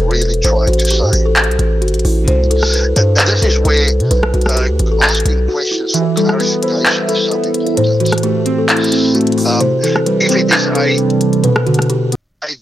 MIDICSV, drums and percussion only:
0, 0, Header, 1, 2, 480
1, 0, Start_track
1, 0, Tempo, 458015
1, 466, Time_signature, 4, 2, 24, 8
1, 12737, End_track
2, 0, Start_track
2, 0, Title_t, "Drums"
2, 113, Note_on_c, 9, 42, 36
2, 218, Note_off_c, 9, 42, 0
2, 226, Note_on_c, 9, 42, 68
2, 331, Note_off_c, 9, 42, 0
2, 353, Note_on_c, 9, 42, 39
2, 458, Note_off_c, 9, 42, 0
2, 466, Note_on_c, 9, 42, 82
2, 570, Note_off_c, 9, 42, 0
2, 706, Note_on_c, 9, 42, 44
2, 769, Note_off_c, 9, 42, 0
2, 769, Note_on_c, 9, 42, 54
2, 833, Note_off_c, 9, 42, 0
2, 833, Note_on_c, 9, 42, 64
2, 890, Note_off_c, 9, 42, 0
2, 890, Note_on_c, 9, 42, 73
2, 947, Note_off_c, 9, 42, 0
2, 947, Note_on_c, 9, 42, 69
2, 1052, Note_off_c, 9, 42, 0
2, 1184, Note_on_c, 9, 42, 77
2, 1289, Note_off_c, 9, 42, 0
2, 1426, Note_on_c, 9, 39, 114
2, 1426, Note_on_c, 9, 42, 60
2, 1506, Note_off_c, 9, 42, 0
2, 1506, Note_on_c, 9, 42, 61
2, 1531, Note_off_c, 9, 39, 0
2, 1586, Note_off_c, 9, 42, 0
2, 1586, Note_on_c, 9, 42, 61
2, 1668, Note_off_c, 9, 42, 0
2, 1668, Note_on_c, 9, 42, 84
2, 1773, Note_off_c, 9, 42, 0
2, 1906, Note_on_c, 9, 42, 53
2, 1970, Note_off_c, 9, 42, 0
2, 1970, Note_on_c, 9, 42, 52
2, 2033, Note_off_c, 9, 42, 0
2, 2033, Note_on_c, 9, 42, 52
2, 2090, Note_off_c, 9, 42, 0
2, 2090, Note_on_c, 9, 42, 49
2, 2146, Note_on_c, 9, 46, 72
2, 2194, Note_off_c, 9, 42, 0
2, 2251, Note_off_c, 9, 46, 0
2, 2386, Note_on_c, 9, 42, 83
2, 2491, Note_off_c, 9, 42, 0
2, 2629, Note_on_c, 9, 42, 69
2, 2734, Note_off_c, 9, 42, 0
2, 2754, Note_on_c, 9, 37, 72
2, 2858, Note_off_c, 9, 37, 0
2, 2867, Note_on_c, 9, 42, 64
2, 2972, Note_off_c, 9, 42, 0
2, 3104, Note_on_c, 9, 42, 76
2, 3208, Note_off_c, 9, 42, 0
2, 3346, Note_on_c, 9, 39, 114
2, 3350, Note_on_c, 9, 42, 75
2, 3451, Note_off_c, 9, 39, 0
2, 3455, Note_off_c, 9, 42, 0
2, 3588, Note_on_c, 9, 42, 78
2, 3693, Note_off_c, 9, 42, 0
2, 3826, Note_on_c, 9, 42, 64
2, 3931, Note_off_c, 9, 42, 0
2, 3954, Note_on_c, 9, 42, 36
2, 4058, Note_off_c, 9, 42, 0
2, 4066, Note_on_c, 9, 42, 67
2, 4171, Note_off_c, 9, 42, 0
2, 4193, Note_on_c, 9, 42, 39
2, 4298, Note_off_c, 9, 42, 0
2, 4306, Note_on_c, 9, 42, 84
2, 4411, Note_off_c, 9, 42, 0
2, 4433, Note_on_c, 9, 37, 106
2, 4538, Note_off_c, 9, 37, 0
2, 4546, Note_on_c, 9, 42, 43
2, 4626, Note_off_c, 9, 42, 0
2, 4626, Note_on_c, 9, 42, 59
2, 4674, Note_on_c, 9, 37, 69
2, 4706, Note_off_c, 9, 42, 0
2, 4706, Note_on_c, 9, 42, 72
2, 4778, Note_off_c, 9, 37, 0
2, 4787, Note_off_c, 9, 42, 0
2, 4787, Note_on_c, 9, 42, 68
2, 4892, Note_off_c, 9, 42, 0
2, 5024, Note_on_c, 9, 42, 73
2, 5128, Note_off_c, 9, 42, 0
2, 5266, Note_on_c, 9, 39, 118
2, 5266, Note_on_c, 9, 42, 44
2, 5330, Note_off_c, 9, 42, 0
2, 5330, Note_on_c, 9, 42, 57
2, 5371, Note_off_c, 9, 39, 0
2, 5393, Note_off_c, 9, 42, 0
2, 5393, Note_on_c, 9, 42, 63
2, 5450, Note_off_c, 9, 42, 0
2, 5450, Note_on_c, 9, 42, 74
2, 5508, Note_off_c, 9, 42, 0
2, 5508, Note_on_c, 9, 42, 81
2, 5613, Note_off_c, 9, 42, 0
2, 6226, Note_on_c, 9, 42, 87
2, 6331, Note_off_c, 9, 42, 0
2, 6469, Note_on_c, 9, 42, 72
2, 6574, Note_off_c, 9, 42, 0
2, 6593, Note_on_c, 9, 37, 71
2, 6698, Note_off_c, 9, 37, 0
2, 6707, Note_on_c, 9, 42, 65
2, 6812, Note_off_c, 9, 42, 0
2, 6944, Note_on_c, 9, 42, 74
2, 7048, Note_off_c, 9, 42, 0
2, 7186, Note_on_c, 9, 39, 118
2, 7190, Note_on_c, 9, 42, 71
2, 7290, Note_off_c, 9, 39, 0
2, 7295, Note_off_c, 9, 42, 0
2, 7428, Note_on_c, 9, 42, 75
2, 7533, Note_off_c, 9, 42, 0
2, 7666, Note_on_c, 9, 42, 64
2, 7771, Note_off_c, 9, 42, 0
2, 7793, Note_on_c, 9, 42, 36
2, 7898, Note_off_c, 9, 42, 0
2, 7906, Note_on_c, 9, 42, 67
2, 8010, Note_off_c, 9, 42, 0
2, 8033, Note_on_c, 9, 42, 40
2, 8138, Note_off_c, 9, 42, 0
2, 8146, Note_on_c, 9, 42, 86
2, 8250, Note_off_c, 9, 42, 0
2, 8387, Note_on_c, 9, 42, 44
2, 8450, Note_off_c, 9, 42, 0
2, 8450, Note_on_c, 9, 42, 53
2, 8514, Note_off_c, 9, 42, 0
2, 8514, Note_on_c, 9, 37, 73
2, 8514, Note_on_c, 9, 42, 63
2, 8570, Note_off_c, 9, 42, 0
2, 8570, Note_on_c, 9, 42, 75
2, 8619, Note_off_c, 9, 37, 0
2, 8627, Note_off_c, 9, 42, 0
2, 8627, Note_on_c, 9, 42, 67
2, 8732, Note_off_c, 9, 42, 0
2, 8864, Note_on_c, 9, 42, 75
2, 8969, Note_off_c, 9, 42, 0
2, 9106, Note_on_c, 9, 39, 117
2, 9106, Note_on_c, 9, 42, 62
2, 9187, Note_off_c, 9, 42, 0
2, 9187, Note_on_c, 9, 42, 63
2, 9211, Note_off_c, 9, 39, 0
2, 9266, Note_off_c, 9, 42, 0
2, 9266, Note_on_c, 9, 42, 60
2, 9349, Note_off_c, 9, 42, 0
2, 9349, Note_on_c, 9, 42, 81
2, 9453, Note_off_c, 9, 42, 0
2, 9586, Note_on_c, 9, 42, 51
2, 9650, Note_off_c, 9, 42, 0
2, 9650, Note_on_c, 9, 42, 51
2, 9714, Note_off_c, 9, 42, 0
2, 9714, Note_on_c, 9, 42, 51
2, 9770, Note_off_c, 9, 42, 0
2, 9770, Note_on_c, 9, 42, 52
2, 9827, Note_on_c, 9, 46, 71
2, 9875, Note_off_c, 9, 42, 0
2, 9932, Note_off_c, 9, 46, 0
2, 10066, Note_on_c, 9, 42, 85
2, 10171, Note_off_c, 9, 42, 0
2, 10310, Note_on_c, 9, 42, 72
2, 10415, Note_off_c, 9, 42, 0
2, 10434, Note_on_c, 9, 37, 70
2, 10539, Note_off_c, 9, 37, 0
2, 10547, Note_on_c, 9, 42, 68
2, 10652, Note_off_c, 9, 42, 0
2, 10784, Note_on_c, 9, 42, 76
2, 10889, Note_off_c, 9, 42, 0
2, 11026, Note_on_c, 9, 39, 124
2, 11031, Note_on_c, 9, 42, 70
2, 11131, Note_off_c, 9, 39, 0
2, 11136, Note_off_c, 9, 42, 0
2, 11269, Note_on_c, 9, 42, 79
2, 11374, Note_off_c, 9, 42, 0
2, 11506, Note_on_c, 9, 42, 62
2, 11611, Note_off_c, 9, 42, 0
2, 11634, Note_on_c, 9, 42, 36
2, 11739, Note_off_c, 9, 42, 0
2, 11746, Note_on_c, 9, 42, 70
2, 11851, Note_off_c, 9, 42, 0
2, 11873, Note_on_c, 9, 42, 41
2, 11978, Note_off_c, 9, 42, 0
2, 11986, Note_on_c, 9, 42, 84
2, 12090, Note_off_c, 9, 42, 0
2, 12113, Note_on_c, 9, 37, 103
2, 12218, Note_off_c, 9, 37, 0
2, 12226, Note_on_c, 9, 42, 43
2, 12306, Note_off_c, 9, 42, 0
2, 12306, Note_on_c, 9, 42, 59
2, 12354, Note_on_c, 9, 37, 73
2, 12386, Note_off_c, 9, 42, 0
2, 12386, Note_on_c, 9, 42, 75
2, 12458, Note_off_c, 9, 37, 0
2, 12467, Note_off_c, 9, 42, 0
2, 12467, Note_on_c, 9, 42, 68
2, 12572, Note_off_c, 9, 42, 0
2, 12704, Note_on_c, 9, 42, 74
2, 12737, Note_off_c, 9, 42, 0
2, 12737, End_track
0, 0, End_of_file